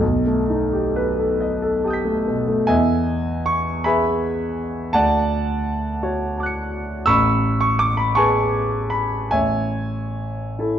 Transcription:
0, 0, Header, 1, 2, 480
1, 0, Start_track
1, 0, Tempo, 946372
1, 8, Time_signature, 6, 3, 24, 8
1, 487, Tempo, 867052
1, 1447, Tempo, 764331
1, 2407, Tempo, 718563
1, 5287, Tempo, 787402
1, 5767, Tempo, 846262
1, 6599, End_track
2, 0, Start_track
2, 0, Title_t, "Grand piano"
2, 0, Program_c, 0, 0
2, 0, Control_c, 0, 64, 127
2, 3, Note_on_c, 0, 35, 59
2, 18, Control_c, 0, 64, 0
2, 113, Control_c, 0, 64, 127
2, 133, Note_on_c, 0, 57, 49
2, 252, Note_on_c, 0, 63, 44
2, 325, Note_off_c, 0, 57, 0
2, 370, Note_on_c, 0, 67, 47
2, 441, Note_off_c, 0, 63, 0
2, 487, Note_on_c, 0, 71, 54
2, 561, Note_off_c, 0, 67, 0
2, 615, Note_on_c, 0, 69, 43
2, 684, Note_off_c, 0, 71, 0
2, 733, Note_on_c, 0, 75, 54
2, 807, Note_off_c, 0, 69, 0
2, 853, Note_on_c, 0, 69, 50
2, 926, Note_off_c, 0, 75, 0
2, 973, Note_on_c, 0, 67, 46
2, 976, Note_on_c, 0, 81, 36
2, 992, Note_on_c, 0, 87, 38
2, 1009, Note_on_c, 0, 91, 38
2, 1026, Note_on_c, 0, 95, 37
2, 1046, Note_off_c, 0, 69, 0
2, 1089, Note_on_c, 0, 57, 46
2, 1168, Note_off_c, 0, 67, 0
2, 1214, Note_on_c, 0, 47, 41
2, 1286, Note_off_c, 0, 57, 0
2, 1329, Note_on_c, 0, 57, 44
2, 1402, Note_off_c, 0, 47, 0
2, 1422, Note_off_c, 0, 35, 0
2, 1426, Note_off_c, 0, 81, 0
2, 1433, Note_on_c, 0, 80, 85
2, 1434, Note_off_c, 0, 87, 0
2, 1440, Note_on_c, 0, 76, 59
2, 1442, Note_on_c, 0, 75, 65
2, 1443, Note_off_c, 0, 91, 0
2, 1443, Note_on_c, 0, 40, 52
2, 1444, Note_off_c, 0, 57, 0
2, 1452, Note_off_c, 0, 95, 0
2, 1459, Control_c, 0, 64, 0
2, 1566, Control_c, 0, 64, 127
2, 1910, Note_off_c, 0, 75, 0
2, 1910, Note_off_c, 0, 76, 0
2, 1926, Note_on_c, 0, 85, 83
2, 1931, Note_off_c, 0, 80, 0
2, 2168, Note_on_c, 0, 83, 77
2, 2169, Note_off_c, 0, 85, 0
2, 2173, Note_on_c, 0, 80, 58
2, 2177, Note_on_c, 0, 76, 61
2, 2178, Note_on_c, 0, 68, 44
2, 2181, Note_on_c, 0, 71, 44
2, 2861, Note_off_c, 0, 40, 0
2, 2863, Note_off_c, 0, 80, 0
2, 2865, Note_off_c, 0, 68, 0
2, 2865, Note_off_c, 0, 76, 0
2, 2867, Note_off_c, 0, 71, 0
2, 2879, Note_on_c, 0, 81, 98
2, 2887, Note_off_c, 0, 83, 0
2, 2888, Note_on_c, 0, 78, 73
2, 2889, Note_on_c, 0, 74, 71
2, 2892, Note_on_c, 0, 38, 54
2, 2902, Control_c, 0, 64, 0
2, 3021, Control_c, 0, 64, 127
2, 3614, Note_on_c, 0, 66, 47
2, 3614, Note_on_c, 0, 73, 53
2, 3833, Note_off_c, 0, 81, 0
2, 3844, Note_on_c, 0, 81, 37
2, 3862, Note_on_c, 0, 86, 37
2, 3882, Note_on_c, 0, 90, 38
2, 3903, Note_on_c, 0, 97, 38
2, 4290, Note_off_c, 0, 74, 0
2, 4290, Note_off_c, 0, 78, 0
2, 4291, Note_off_c, 0, 81, 0
2, 4292, Note_off_c, 0, 38, 0
2, 4292, Note_off_c, 0, 66, 0
2, 4293, Note_off_c, 0, 73, 0
2, 4300, Note_off_c, 0, 86, 0
2, 4300, Note_on_c, 0, 88, 96
2, 4308, Note_on_c, 0, 85, 72
2, 4309, Note_on_c, 0, 83, 78
2, 4310, Note_off_c, 0, 90, 0
2, 4311, Note_on_c, 0, 33, 58
2, 4320, Note_off_c, 0, 97, 0
2, 4331, Control_c, 0, 64, 0
2, 4440, Control_c, 0, 64, 127
2, 4650, Note_off_c, 0, 85, 0
2, 4651, Note_off_c, 0, 83, 0
2, 4667, Note_on_c, 0, 85, 80
2, 4672, Note_off_c, 0, 88, 0
2, 4791, Note_on_c, 0, 86, 90
2, 4794, Note_off_c, 0, 85, 0
2, 4912, Note_on_c, 0, 83, 72
2, 4916, Note_off_c, 0, 86, 0
2, 5032, Note_on_c, 0, 85, 88
2, 5036, Note_off_c, 0, 83, 0
2, 5043, Note_on_c, 0, 80, 66
2, 5043, Note_on_c, 0, 81, 67
2, 5045, Note_on_c, 0, 68, 45
2, 5047, Note_on_c, 0, 71, 47
2, 5495, Note_off_c, 0, 80, 0
2, 5495, Note_off_c, 0, 81, 0
2, 5510, Note_on_c, 0, 83, 73
2, 5515, Note_off_c, 0, 85, 0
2, 5738, Note_off_c, 0, 33, 0
2, 5743, Note_off_c, 0, 68, 0
2, 5744, Note_off_c, 0, 71, 0
2, 5759, Note_on_c, 0, 80, 76
2, 5761, Note_off_c, 0, 83, 0
2, 5766, Note_on_c, 0, 76, 55
2, 5767, Note_on_c, 0, 73, 57
2, 5771, Note_on_c, 0, 33, 46
2, 5777, Control_c, 0, 64, 0
2, 5899, Control_c, 0, 64, 127
2, 6485, Note_on_c, 0, 64, 36
2, 6489, Note_on_c, 0, 69, 39
2, 6583, Note_off_c, 0, 73, 0
2, 6583, Note_off_c, 0, 76, 0
2, 6599, Note_off_c, 0, 33, 0
2, 6599, Note_off_c, 0, 64, 0
2, 6599, Note_off_c, 0, 69, 0
2, 6599, Note_off_c, 0, 80, 0
2, 6599, End_track
0, 0, End_of_file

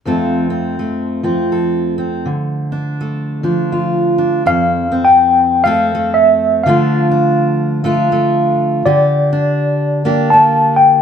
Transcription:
0, 0, Header, 1, 3, 480
1, 0, Start_track
1, 0, Key_signature, -1, "major"
1, 0, Tempo, 733496
1, 33, Time_signature, 3, 2, 24, 8
1, 7206, End_track
2, 0, Start_track
2, 0, Title_t, "Tine electric piano"
2, 0, Program_c, 0, 4
2, 2925, Note_on_c, 0, 77, 80
2, 3302, Note_on_c, 0, 79, 77
2, 3319, Note_off_c, 0, 77, 0
2, 3689, Note_on_c, 0, 77, 72
2, 3701, Note_off_c, 0, 79, 0
2, 4018, Note_on_c, 0, 76, 64
2, 4033, Note_off_c, 0, 77, 0
2, 4342, Note_on_c, 0, 77, 73
2, 4364, Note_off_c, 0, 76, 0
2, 5576, Note_off_c, 0, 77, 0
2, 5795, Note_on_c, 0, 74, 72
2, 6743, Note_on_c, 0, 81, 74
2, 6784, Note_off_c, 0, 74, 0
2, 7022, Note_off_c, 0, 81, 0
2, 7044, Note_on_c, 0, 79, 68
2, 7206, Note_off_c, 0, 79, 0
2, 7206, End_track
3, 0, Start_track
3, 0, Title_t, "Steel-string acoustic guitar"
3, 0, Program_c, 1, 25
3, 36, Note_on_c, 1, 41, 50
3, 40, Note_on_c, 1, 53, 41
3, 47, Note_on_c, 1, 57, 44
3, 50, Note_on_c, 1, 60, 35
3, 53, Note_on_c, 1, 69, 39
3, 320, Note_off_c, 1, 60, 0
3, 328, Note_on_c, 1, 60, 36
3, 515, Note_off_c, 1, 57, 0
3, 517, Note_on_c, 1, 57, 36
3, 804, Note_off_c, 1, 53, 0
3, 805, Note_off_c, 1, 60, 0
3, 807, Note_on_c, 1, 53, 38
3, 812, Note_on_c, 1, 60, 38
3, 992, Note_off_c, 1, 69, 0
3, 995, Note_on_c, 1, 69, 42
3, 1287, Note_off_c, 1, 60, 0
3, 1295, Note_on_c, 1, 60, 41
3, 1476, Note_on_c, 1, 50, 46
3, 1477, Note_off_c, 1, 41, 0
3, 1478, Note_off_c, 1, 60, 0
3, 1780, Note_on_c, 1, 62, 39
3, 1964, Note_off_c, 1, 57, 0
3, 1967, Note_on_c, 1, 57, 44
3, 2243, Note_off_c, 1, 53, 0
3, 2243, Note_off_c, 1, 62, 0
3, 2246, Note_on_c, 1, 53, 43
3, 2250, Note_on_c, 1, 62, 42
3, 2434, Note_off_c, 1, 69, 0
3, 2436, Note_on_c, 1, 65, 39
3, 2731, Note_off_c, 1, 62, 0
3, 2737, Note_on_c, 1, 62, 44
3, 2892, Note_off_c, 1, 53, 0
3, 2894, Note_off_c, 1, 50, 0
3, 2897, Note_off_c, 1, 62, 0
3, 2900, Note_off_c, 1, 57, 0
3, 2916, Note_on_c, 1, 41, 57
3, 2918, Note_off_c, 1, 65, 0
3, 2921, Note_on_c, 1, 69, 57
3, 3217, Note_on_c, 1, 60, 46
3, 3694, Note_off_c, 1, 60, 0
3, 3699, Note_on_c, 1, 57, 46
3, 3703, Note_on_c, 1, 60, 43
3, 3710, Note_off_c, 1, 69, 0
3, 3712, Note_on_c, 1, 69, 54
3, 3880, Note_off_c, 1, 57, 0
3, 3891, Note_on_c, 1, 57, 46
3, 4341, Note_off_c, 1, 57, 0
3, 4345, Note_off_c, 1, 69, 0
3, 4356, Note_off_c, 1, 41, 0
3, 4356, Note_on_c, 1, 50, 58
3, 4361, Note_on_c, 1, 53, 52
3, 4362, Note_off_c, 1, 60, 0
3, 4365, Note_on_c, 1, 57, 51
3, 4370, Note_on_c, 1, 62, 53
3, 4375, Note_on_c, 1, 65, 56
3, 4652, Note_off_c, 1, 62, 0
3, 4655, Note_on_c, 1, 62, 41
3, 5122, Note_off_c, 1, 57, 0
3, 5130, Note_on_c, 1, 57, 51
3, 5133, Note_off_c, 1, 62, 0
3, 5134, Note_off_c, 1, 65, 0
3, 5135, Note_on_c, 1, 62, 48
3, 5142, Note_on_c, 1, 65, 58
3, 5306, Note_off_c, 1, 57, 0
3, 5314, Note_on_c, 1, 57, 46
3, 5772, Note_off_c, 1, 57, 0
3, 5773, Note_off_c, 1, 50, 0
3, 5776, Note_off_c, 1, 53, 0
3, 5776, Note_off_c, 1, 62, 0
3, 5795, Note_on_c, 1, 50, 60
3, 5798, Note_off_c, 1, 65, 0
3, 5801, Note_on_c, 1, 67, 59
3, 6103, Note_on_c, 1, 62, 50
3, 6571, Note_off_c, 1, 62, 0
3, 6577, Note_on_c, 1, 58, 50
3, 6579, Note_on_c, 1, 62, 53
3, 6581, Note_off_c, 1, 67, 0
3, 6583, Note_on_c, 1, 67, 52
3, 6754, Note_off_c, 1, 58, 0
3, 6762, Note_on_c, 1, 58, 47
3, 7206, Note_off_c, 1, 50, 0
3, 7206, Note_off_c, 1, 58, 0
3, 7206, Note_off_c, 1, 62, 0
3, 7206, Note_off_c, 1, 67, 0
3, 7206, End_track
0, 0, End_of_file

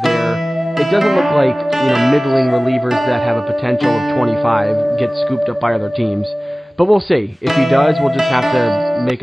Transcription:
0, 0, Header, 1, 4, 480
1, 0, Start_track
1, 0, Tempo, 950872
1, 26, Time_signature, 4, 2, 24, 8
1, 1466, Tempo, 914634
1, 4720, End_track
2, 0, Start_track
2, 0, Title_t, "Shakuhachi"
2, 0, Program_c, 0, 77
2, 25, Note_on_c, 0, 76, 77
2, 501, Note_on_c, 0, 74, 73
2, 508, Note_off_c, 0, 76, 0
2, 988, Note_on_c, 0, 76, 96
2, 995, Note_off_c, 0, 74, 0
2, 1465, Note_on_c, 0, 74, 77
2, 1473, Note_off_c, 0, 76, 0
2, 1950, Note_off_c, 0, 74, 0
2, 1959, Note_on_c, 0, 76, 72
2, 1976, Note_on_c, 0, 74, 79
2, 1982, Note_off_c, 0, 76, 0
2, 3373, Note_off_c, 0, 74, 0
2, 3876, Note_on_c, 0, 76, 105
2, 4363, Note_on_c, 0, 74, 82
2, 4371, Note_off_c, 0, 76, 0
2, 4720, Note_off_c, 0, 74, 0
2, 4720, End_track
3, 0, Start_track
3, 0, Title_t, "Koto"
3, 0, Program_c, 1, 107
3, 28, Note_on_c, 1, 64, 78
3, 385, Note_off_c, 1, 64, 0
3, 387, Note_on_c, 1, 64, 67
3, 510, Note_on_c, 1, 60, 58
3, 611, Note_off_c, 1, 60, 0
3, 611, Note_on_c, 1, 62, 58
3, 869, Note_off_c, 1, 62, 0
3, 871, Note_on_c, 1, 62, 59
3, 952, Note_on_c, 1, 67, 51
3, 983, Note_off_c, 1, 64, 0
3, 985, Note_on_c, 1, 64, 75
3, 1466, Note_off_c, 1, 62, 0
3, 1468, Note_on_c, 1, 62, 62
3, 1951, Note_off_c, 1, 62, 0
3, 1953, Note_on_c, 1, 62, 61
3, 2002, Note_off_c, 1, 67, 0
3, 2154, Note_off_c, 1, 64, 0
3, 2457, Note_off_c, 1, 62, 0
3, 2457, Note_on_c, 1, 63, 61
3, 2588, Note_off_c, 1, 63, 0
3, 2588, Note_on_c, 1, 62, 61
3, 2740, Note_off_c, 1, 62, 0
3, 2740, Note_on_c, 1, 63, 61
3, 2872, Note_off_c, 1, 63, 0
3, 2872, Note_on_c, 1, 62, 61
3, 3370, Note_off_c, 1, 62, 0
3, 3875, Note_on_c, 1, 64, 77
3, 4237, Note_off_c, 1, 64, 0
3, 4239, Note_on_c, 1, 64, 79
3, 4362, Note_on_c, 1, 62, 68
3, 4712, Note_off_c, 1, 64, 0
3, 4720, Note_off_c, 1, 62, 0
3, 4720, End_track
4, 0, Start_track
4, 0, Title_t, "Koto"
4, 0, Program_c, 2, 107
4, 20, Note_on_c, 2, 52, 53
4, 1462, Note_off_c, 2, 52, 0
4, 1939, Note_on_c, 2, 50, 56
4, 3384, Note_off_c, 2, 50, 0
4, 3860, Note_on_c, 2, 52, 66
4, 4720, Note_off_c, 2, 52, 0
4, 4720, End_track
0, 0, End_of_file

